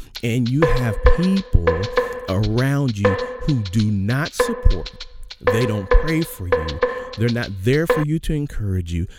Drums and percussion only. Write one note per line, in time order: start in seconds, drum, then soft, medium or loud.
0.16 shaker medium
0.46 shaker medium
0.62 cross-stick loud
0.62 shaker medium
0.76 shaker medium
1.06 cross-stick medium
1.06 shaker medium
1.23 shaker medium
1.37 shaker medium
1.67 cross-stick medium
1.67 shaker soft
1.83 shaker medium
1.96 cross-stick medium
1.96 shaker medium
2.28 shaker soft
2.43 shaker medium
2.58 shaker medium
2.88 shaker medium
3.05 cross-stick loud
3.05 shaker medium
3.19 shaker medium
3.49 shaker medium
3.66 shaker medium
3.79 shaker medium
4.10 shaker soft
4.26 shaker medium
4.39 cross-stick medium
4.39 shaker medium
4.71 shaker soft
4.86 shaker medium
5.01 shaker medium
5.31 shaker medium
5.47 cross-stick loud
5.47 shaker medium
5.61 shaker medium
5.91 cross-stick medium
5.91 shaker medium
6.08 shaker medium
6.22 shaker medium
6.52 cross-stick medium
6.52 shaker soft
6.68 shaker medium
6.82 cross-stick medium
6.82 shaker medium
7.13 shaker soft
7.28 shaker medium
7.43 shaker medium
7.73 shaker medium
7.90 cross-stick loud
7.90 shaker medium